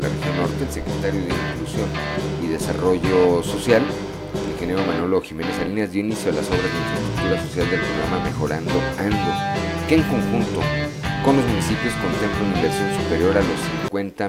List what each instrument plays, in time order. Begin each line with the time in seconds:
0.00 picked electric bass D2, snare, open hi-hat, shaker
0.22 picked electric bass D2, overdriven electric guitar D3 F#3 A3 D4, shaker
0.42 picked electric bass D2, snare, open hi-hat, shaker
0.63 picked electric bass D2
0.68 shaker
0.86 picked electric bass D2, snare, open hi-hat
0.91 shaker
1.12 shaker
1.30 picked electric bass D2, overdriven electric guitar D3 F#3 A3 D4, kick, snare, open hi-hat
1.34 shaker
1.53 picked electric bass B1, shaker
1.74 picked electric bass D2, snare, open hi-hat, shaker
1.95 picked electric bass D2, overdriven electric guitar D3 F#3 A3 D4, shaker
2.17 picked electric bass D2, snare, open hi-hat, shaker
2.40 picked electric bass A2, shaker
2.61 picked electric bass D2, snare, open hi-hat, shaker
2.85 picked electric bass A1, shaker
3.04 picked electric bass G1, overdriven electric guitar G2 D3 G3 B3 D4, kick, snare, open hi-hat, shaker
3.27 picked electric bass G1, shaker
3.46 picked electric bass G1, snare, open hi-hat, shaker
3.69 picked electric bass G1, overdriven electric guitar G2 D3 G3 B3 D4, shaker
3.89 picked electric bass G1, snare, open hi-hat, shaker
4.13 picked electric bass G1, shaker
4.34 picked electric bass G#1, snare, open hi-hat, shaker
4.57 shaker
4.78 overdriven electric guitar G2 D3 G3 B3 D4
5.43 overdriven electric guitar G2 D3 G3 B3 D4
6.09 snare
6.30 snare
6.41 snare
6.52 picked electric bass A1, overdriven electric guitar A2 A3, kick, crash, shaker
6.75 shaker
6.86 shaker
6.94 overdriven electric guitar A2, snare, open hi-hat, shaker
6.98 picked electric bass A1
7.15 picked electric bass E2, overdriven electric guitar E3 E4, kick, shaker
7.39 muted picked electric bass stroke, muted overdriven electric guitar stroke, open hi-hat, shaker
7.60 picked electric bass A1, overdriven electric guitar A2 A3, kick, shaker
7.82 snare, open hi-hat, shaker
8.04 picked electric bass G1, overdriven electric guitar G2 G3, kick, shaker
8.25 picked electric bass A1, overdriven electric guitar A2, kick, open hi-hat, shaker
8.46 shaker
8.60 shaker
8.66 overdriven electric guitar C3 C4, snare, open hi-hat, shaker
8.72 picked electric bass C2
8.91 muted overdriven electric guitar stroke, muted picked electric bass stroke, shaker
9.11 picked electric bass G2, overdriven electric guitar G3 G4, kick, open hi-hat, shaker
9.36 shaker
9.54 picked electric bass E2, overdriven electric guitar E3 E4, snare, open hi-hat, shaker
9.77 shaker
9.97 picked electric bass G1, overdriven electric guitar G2 G3, kick, open hi-hat, shaker
10.20 shaker
10.40 picked electric bass G1, overdriven electric guitar G2, snare, open hi-hat, shaker
10.62 picked electric bass D2, overdriven electric guitar D3 D4, kick, shaker
10.83 muted picked electric bass stroke, muted overdriven electric guitar stroke, open hi-hat, shaker
11.04 picked electric bass G1, overdriven electric guitar G2 G3, kick, shaker
11.26 snare, open hi-hat, shaker
11.48 picked electric bass E1, overdriven electric guitar E2 E3, kick, shaker
11.69 picked electric bass A1, overdriven electric guitar A2 A3, kick, open hi-hat, shaker
11.90 shaker
12.12 snare, open hi-hat, shaker
12.33 picked electric bass G1, overdriven electric guitar G2 G3, kick, shaker
12.46 shaker
12.54 picked electric bass G2, overdriven electric guitar G3 G4, kick, open hi-hat, shaker
12.78 shaker
12.97 picked electric bass E2, overdriven electric guitar E3 E4, snare, open hi-hat, shaker
13.20 shaker
13.31 shaker
13.40 picked electric bass A1, overdriven electric guitar A2 E3 A3 C#4 E4, kick, snare, ride, shaker
13.61 picked electric bass A1, overdriven electric guitar A2 E3 A3 C#4 E4, lead electric guitar E5, ride, shaker
13.81 picked electric bass A1, lead electric guitar C5, snare, ride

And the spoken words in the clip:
la región norte, el secretario de Inclusión y Desarrollo Social, el ingeniero Manolo Jiménez Salinas, dio inicio a las obras de infraestructura social del programa Mejorando Ando, que en conjunto con los municipios contempla una inversión superior a los 50